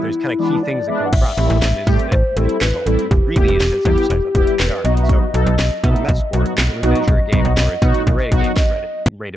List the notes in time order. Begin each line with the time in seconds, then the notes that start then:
Already playing: E4
0.38 E3 G#3 B3 D4
0.63 D5
0.88 E3 G#3 B3 D4 E5
1.06 F#5
1.13 A1 E5, kick, closed hi-hat, crash
1.38 A1 G3 A3 C4 E4, closed hi-hat
1.50 A1, closed hi-hat
1.62 A1, snare, closed hi-hat
1.87 A2 G3 A3 C4 G4, kick, closed hi-hat
1.99 closed hi-hat
2.12 A1 C5, kick, closed hi-hat
2.37 A1 G3 A3 C4 E4 A4, closed hi-hat
2.49 closed hi-hat
2.61 A1 B4, snare, clap, closed hi-hat
2.86 A1 G3 A3 C4 E4 A4, closed hi-hat
2.99 closed hi-hat
3.11 E1 G4, kick, closed hi-hat
3.36 E1 G3 B3 E4 G4, kick, closed hi-hat
3.48 E1, closed hi-hat
3.60 E1, snare, closed hi-hat
3.85 E2 G3 B3 E4 G4, kick, closed hi-hat
3.98 closed hi-hat
4.10 E1, closed hi-hat
4.35 E1 G3 B3 E4 G4, kick, closed hi-hat
4.47 closed hi-hat
4.60 E1 B4, snare, clap, closed hi-hat
4.84 B1 F#3 B3 D#4 F#4 D#5, closed hi-hat
4.97 closed hi-hat
5.03 E5
5.09 D#5, kick, closed hi-hat
5.34 B1 F#3 B3 D#4 A4, closed hi-hat
5.46 B1, closed hi-hat
5.59 B1, snare, closed hi-hat
5.84 B2 F#3 B3 D#4 A4 E5, kick, closed hi-hat
5.96 closed hi-hat
6.09 B1 D#5, kick, closed hi-hat
6.33 B1 F#3 B3 D#4 F#4, closed hi-hat
6.46 closed hi-hat
6.58 B1, snare, clap, closed hi-hat
6.83 B1 F#3 B3 D#4 F#4, closed hi-hat
6.95 closed hi-hat
7.08 B1, kick, closed hi-hat
7.32 B1 F#3 B3 D#4 F#4, kick, closed hi-hat
7.45 B1, closed hi-hat
7.57 B1, snare, closed hi-hat
7.82 B2 F#3 B3 D#4 F#4, kick, closed hi-hat
7.94 closed hi-hat
8.07 B1, kick, closed hi-hat
8.32 B1 F#3 B3 D#4 F#4, kick, closed hi-hat
8.44 closed hi-hat
8.57 D#5, kick, snare